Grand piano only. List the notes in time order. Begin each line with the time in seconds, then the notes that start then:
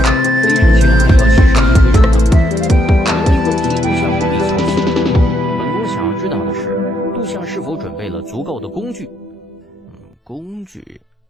Already playing: C3 C4 C5
0.06 C3
0.24 C4
0.43 A3
0.62 E3
0.81 C3
1.00 C4
1.19 C5
1.38 C4
1.56 C3
1.75 C4
1.95 A3
2.13 E3
2.32 E2
2.51 G3
2.70 B3
2.89 G3
3.07 E2
3.26 G3
3.45 E3
3.64 B2
3.83 E2
4.02 G3
4.21 B3
4.40 G3
4.58 E2
4.77 G3
4.96 E3
5.09 B2
5.13 E3
5.17 G3 B3